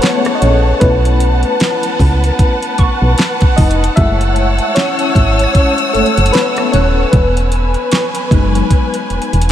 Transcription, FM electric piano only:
Already playing: A3 C#4 G#4 A4 C#5
0.01 B3 B4
0.35 D#5
0.41 C#4 C#5
0.80 A3 B3 C#4 E4 B4
3.56 D#4 D#5
3.96 G#3 A3 E4 E5
4.75 C#4 C#5
5.54 C#4 C#5
5.93 A3 A4
6.33 B3 B4
6.72 C#4 C#5
7.11 B3 B4
8.31 F#3 G#3 D#4

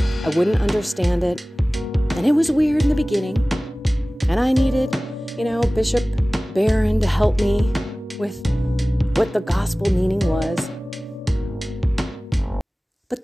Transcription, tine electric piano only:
Already playing: G#2 G#3 B3 F#4
0.00 A#4
1.73 G#2 G#3 B3 F#4 A#4
2.79 B2 A3 C#4 D4 B4
4.55 B2 A3 D4 C#5 D5
5.61 G#2 G#3 B3 F#4 A#4
7.38 G#2 G#3 B3 F#4 A#4
8.44 B2 A3 C#4 D4 B4
10.20 B2 A3 D4 C#5 D5
11.26 G#2 G#3 B3 F#4 A#4

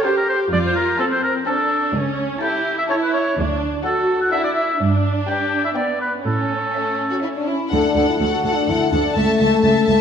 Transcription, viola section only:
0.04 G4
0.51 F4
1.00 C4
1.48 D4
1.95 C#4
2.43 E4
2.91 E4
3.38 D4
3.86 F#4
4.33 E4
4.81 D4
5.77 B3
6.26 C#4
7.73 A4
7.97 A4
8.21 A4
8.45 A4
8.69 A4
8.92 A4
9.16 A4
9.41 A4
9.64 A4
9.88 A4

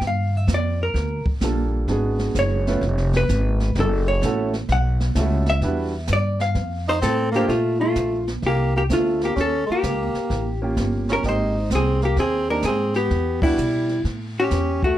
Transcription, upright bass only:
0.01 G2
0.47 F2
0.94 D2
1.25 muted upright bass stroke
1.41 A#1
1.88 G#1
2.35 F#1
2.81 F1
3.29 G#1
3.75 F#1
4.21 A1
4.69 B1
5.15 C#2
5.62 E2
6.09 G2
6.55 F2
7.02 A2
7.48 A#2
7.96 A#1
8.42 C2
8.89 D2
9.36 D#2
9.69 muted upright bass stroke
9.83 C#2
10.14 muted upright bass stroke
10.30 A1
10.77 G1
11.23 G#1
11.70 C2
12.16 D#2
12.64 G#2
13.10 E2
13.58 B2
14.04 A2
14.51 E2

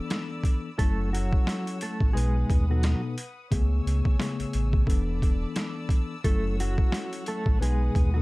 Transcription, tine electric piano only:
Already playing: E3 B3 D4 A4
0.79 F#3 C#4 E4 A4
2.14 B2 B3 D#4 B4
2.70 B2 B3 D#4 A4
3.51 C#3 A3 B3 G#4
4.20 C#3 A3 B3 G#4
4.87 E3 B3 D4 A4
6.24 F#3 C#4 E4 A4
7.60 B2 B3 D#4 B4
8.15 B2 B3 D#4 A4

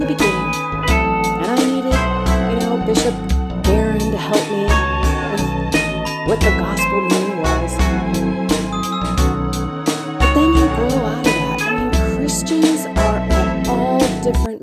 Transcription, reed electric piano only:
Already playing: D#3 B3 C#4 A4 B4
0.87 F#3 C4 E4 A4
2.26 F#3 C4 E4 A4
2.60 F#3 C4 E4 A4
3.64 D#3 B3 C#4 A4
5.03 D#3 B3 C#4 A4
5.37 D#3 B3 C#4 A4
6.41 F#3 B3 E4 A4
6.48 C4
7.79 F#3 C4 E4 A4
8.13 F#3 C4 E4 A4
9.17 D#3 B3 C#4 A4
10.55 D#3 B3 C#4 A4
10.88 D#3 B3 C#4 A4
11.92 F#3 C4 E4 A4
13.29 F#3 C4 E4 A4
13.65 F#3 C4 E4 F#4 E5
14.00 F#5
14.19 A5
14.34 B5

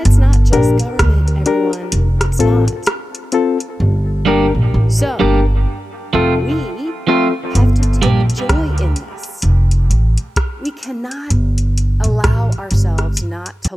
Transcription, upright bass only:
0.05 G1
0.53 A#1
1.00 D2
1.93 F1
2.40 A1
3.80 G1
4.55 A#1
4.74 A1
5.21 G1
6.14 F1
7.55 G1
8.02 A#1
8.50 D2
9.43 F1
9.90 A1
11.30 G1
12.05 A#1
12.25 A1
12.72 G1
13.65 F1

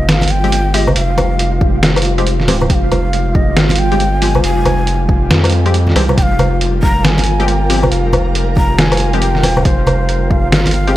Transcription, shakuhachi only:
Already playing: D#5
0.09 F5
0.31 G5
0.74 D#5
0.96 F5
2.70 G5
2.74 F5
3.35 D#5
3.57 F5 G5
3.79 G5
4.22 G#5
4.44 G#5
6.18 G5
6.22 F5
6.83 A#5
7.04 G#5
7.48 G5
7.91 F5
8.57 A#5
8.79 G#5
9.22 G5
9.65 C5
10.31 F5
10.53 F5

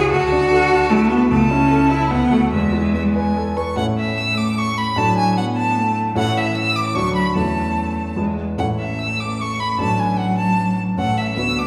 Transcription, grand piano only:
Already playing: C#2 E4 F#4 G#4 C#5
0.12 D2
0.32 D4
0.51 A4
0.71 F#4
0.91 E4
1.10 F#4
1.31 C#2
1.51 E4
1.71 A4
1.91 E4
2.11 D2
2.31 F#4 A4
2.52 E2
2.73 E4
2.94 B3
3.16 B4
3.37 A4
3.57 B4
3.76 A2 A3 C#4 E4
4.96 A2 A3 D4 F#4
6.15 A2 A3 C#4 E4
6.95 D2 F#3 D4 F#4
7.35 E2 A3 C#4 E4
8.16 E2 G#3 B3 E4
8.57 A1 A3 C#4 E4
9.78 A1 A3 D4 F#4
10.97 A1 A3 C#4 A4
11.36 D2 B3 D4 F#4

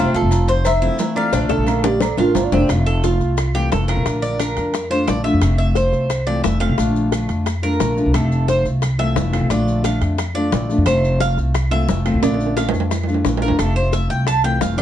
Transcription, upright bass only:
0.14 F1
0.22 F1
1.33 A#1
1.49 A#1
1.58 A#1
2.17 A1
2.35 G1
2.52 F1
2.69 F1
3.20 C2
3.72 F1
3.97 A1
4.06 A#1
4.57 F2
5.08 A#1
5.33 F2
5.42 F1
5.92 C2
6.44 F1
6.69 C2
6.78 A#1
7.29 F2
7.80 A#1
8.06 C2
8.15 F1
8.65 C2
9.16 F1
9.42 C2
9.49 A#1
10.01 F2
10.52 A#1
10.78 F2
10.86 F1
11.37 C2
11.88 F1
12.14 C2
12.22 A#1
12.74 F2
13.25 A#1
13.50 F2
13.59 F1
14.10 C2
14.61 F1

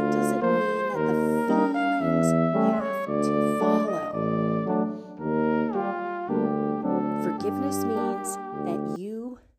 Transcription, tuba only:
Already playing: D2
0.95 D#2
2.01 E2
3.07 D2
4.13 A1
5.20 D#2
6.29 D2
6.84 D2
7.40 G2
8.53 D2

